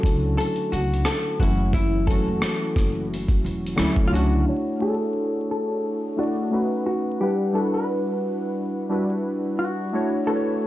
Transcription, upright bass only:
0.04 0.34 C#2 medium
0.73 1.02 C#2 medium
1.40 2.17 F#1 medium
2.28 2.41 F#1 medium
2.76 3.37 F#1 medium
3.45 3.75 E1 medium
3.79 4.09 D2 medium
4.13 4.43 C#2 medium

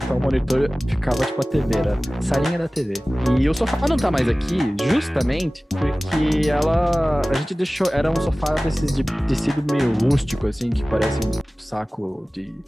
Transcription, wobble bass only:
0.00 0.29 B1 medium
0.31 0.47 E1 medium
0.50 0.78 F#1 loud
0.81 1.21 A1 medium
1.53 1.82 F#1 loud
1.84 2.43 B1 medium
3.06 3.35 B1 medium
3.37 3.96 B1 loud
3.98 4.15 B1 loud
5.21 5.37 A1 medium
5.71 6.11 F#2 medium
6.13 6.72 A1 loud
6.74 7.33 F#1 medium
7.96 8.25 F#1 medium
8.27 8.86 F#1 loud
8.88 9.05 F#1 loud
10.11 10.27 E1 medium
10.30 10.39 E1 loud
10.72 11.19 C#2 loud
11.22 11.41 A1 medium

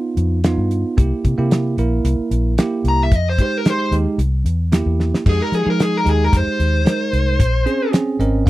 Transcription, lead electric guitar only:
2.88 3.00 A#5 medium
3.03 3.15 E5 medium
3.15 3.27 D#5 medium
3.29 3.40 C5 medium
3.42 3.58 C5 medium
3.58 3.70 A#4 medium
3.70 3.93 C5 medium
5.29 5.42 G#4 medium
5.42 5.55 A#4 medium
5.55 5.67 G#4 medium
5.70 5.80 A#4 medium
5.83 5.97 G#4 medium
5.97 6.08 A#4 medium
6.10 6.24 G#4 medium
6.24 6.34 A#4 medium
6.37 7.91 C5 medium

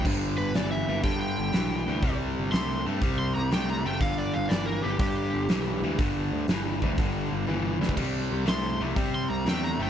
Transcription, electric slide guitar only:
0.38 0.54 B4 loud
0.56 0.71 D5 medium
0.71 1.03 E5 medium
1.04 1.19 G5 loud
1.21 2.17 G5 loud
2.52 2.84 C6 loud
3.19 3.35 C6 medium
3.35 3.51 A#5 loud
3.53 3.68 G5 medium
3.70 3.85 A#5 medium
3.86 4.01 G5 medium
4.02 4.17 F5 medium
4.18 4.34 D5 loud
4.34 4.50 F5 loud
4.49 4.66 D5 medium
4.66 4.82 A#4 medium
4.82 4.99 G4 medium
5.00 5.96 G4 medium
8.49 8.80 C6 loud
9.15 9.30 C6 medium
9.30 9.46 A#5 medium
9.49 9.64 G5 medium
9.64 9.80 A#5 loud
9.83 9.90 G5 loud

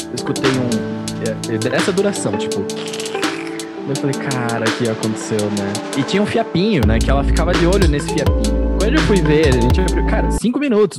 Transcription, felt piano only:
0.00 0.18 G3 medium
0.00 0.72 A3 loud
0.00 0.36 D4 medium
0.00 0.16 E4 medium
0.18 0.35 G3 medium
0.36 0.52 D4 medium
0.54 0.71 A2 medium
0.72 0.88 A3 loud
0.90 1.07 E3 medium
1.44 1.96 E4 medium
1.98 2.15 G3 medium
2.15 2.32 D4 medium
2.34 2.50 A3 loud
2.51 3.22 A3 medium
3.23 3.75 E4 medium
3.77 3.94 G3 medium
3.95 4.11 D4 medium
4.13 4.29 A3 loud
4.31 5.01 A3 medium
5.03 5.55 E4 medium
5.57 5.74 G3 medium
5.75 5.91 D4 medium
5.93 6.09 A3 loud
6.11 6.81 A3 medium
6.83 7.53 A3 medium
7.55 8.07 E4 medium
8.08 8.25 G3 medium
8.26 8.43 D4 medium
8.44 8.61 A3 loud
8.62 9.32 A3 medium
9.34 9.86 E4 medium
9.88 10.05 G3 medium
10.06 10.22 D4 medium
10.24 10.38 A3 medium

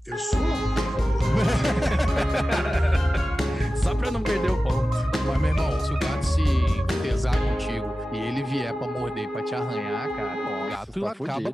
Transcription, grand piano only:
0.33 0.58 G#3 medium
0.33 0.58 C4 medium
0.33 0.58 D#4 medium
0.33 0.59 G#4 medium
0.77 1.02 G#3 medium
0.77 1.02 C4 medium
0.77 1.02 D#4 medium
0.77 1.03 G#4 medium
1.20 1.45 G#3 medium
1.20 1.46 C4 medium
1.20 1.46 D#4 medium
1.20 1.46 G4 medium
1.63 1.89 G#3 medium
1.63 1.89 C4 medium
1.63 1.89 D#4 medium
1.63 1.90 G#4 medium
2.06 2.32 G#3 medium
2.06 2.33 C#4 medium
2.06 2.33 F4 medium
2.06 2.33 G#4 medium
2.50 2.76 G#3 medium
2.50 2.76 C#4 medium
2.50 2.76 F4 medium
2.50 2.76 G4 medium
2.93 3.19 G#3 medium
2.93 3.20 C#4 medium
2.93 3.20 F4 medium
2.93 3.20 G#4 medium
3.38 3.64 G#3 medium
3.38 3.64 C#4 medium
3.38 3.64 F4 medium
3.38 3.65 G#4 medium
3.82 4.08 G#3 medium
3.82 4.08 C4 medium
3.82 4.08 D#4 medium
3.82 4.08 G#4 medium
4.25 4.51 G#3 medium
4.25 4.52 C4 medium
4.25 4.52 D#4 medium
4.25 4.52 G#4 medium
4.69 4.95 G#3 medium
4.69 4.95 C4 medium
4.69 4.96 D#4 medium
4.69 4.96 G#4 medium
5.13 5.39 G#3 medium
5.13 5.39 C4 medium
5.13 5.39 D#4 medium
5.13 5.40 G#4 medium
5.57 5.83 G#3 medium
5.57 5.83 C#4 medium
5.57 5.83 F4 medium
5.57 5.84 G#4 medium
6.01 6.26 G#3 medium
6.01 6.26 C#4 medium
6.01 6.27 F4 medium
6.01 6.27 G#4 medium
6.45 6.70 G3 medium
6.45 6.71 A#3 medium
6.45 6.71 D#4 medium
6.45 6.71 G4 medium
6.89 7.14 G3 medium
6.89 7.14 A#3 medium
6.89 7.14 D#4 medium
6.89 7.14 G4 medium
7.31 10.75 G#3 medium
7.31 10.75 C4 medium
7.31 10.75 D#4 medium
7.36 10.75 G#4 medium

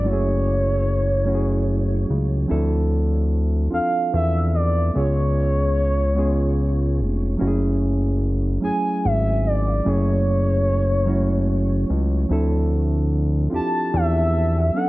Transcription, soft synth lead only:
0.06 2.09 C#5 medium
3.73 4.11 F5 loud
4.15 4.52 E5 medium
4.55 4.92 D5 medium
4.96 6.95 C#5 medium
8.63 9.07 G#5 loud
9.05 9.48 E5 medium
9.47 9.89 D5 medium
9.88 11.90 C#5 medium
13.55 13.97 A5 loud
13.95 14.75 E5 medium
14.76 14.89 F#5 medium

